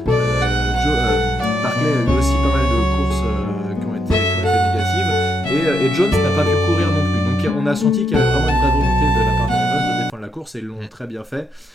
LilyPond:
<<
  \new Staff \with { instrumentName = "Fiddle" } { \time 3/4 \key b \dorian \tempo 4 = 89 d''8 fis''8 fis''4 d''4 | cis''2 r4 | e''8 fis''8 fis''4 e''4 | d''2 r4 |
fis''8 a''8 a''4 fis''4 | }
  \new Staff \with { instrumentName = "Nylon-string guitar" } { \time 3/4 \key b \dorian << { a'8 fis'4 a'4. | gis'8 fis'4 gis'4 b8 | a'8 a'4 a'4 fis'8 | a'8 a'4 r4. |
a'8 fis'4 a'4 d'8 | } \\ { <b, fis>4 fis4 a,8 b,8 | cis4 fis4 gis,4 | fis4 cis'4 cis4 | fis4 d'4 gis8 a8 |
b,4 fis4 b,4 | } >> }
  \new Staff \with { instrumentName = "Upright bass" } { \clef bass \time 3/4 \key b \dorian b,,2 r4 | cis,2 r4 | fis,2 r4 | fis,2 r4 |
b,,2 r4 | }
>>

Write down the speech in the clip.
Euh, Barclay a eu aussi pas mal de courses qui, ont été, qui ont été négatives. Et, Jones n'a pas pu courir non plus. Donc on a senti qu'il y avait vraiment une vraie volonté de la part des Ravens de défendre la course et ils l'ont très bien fait.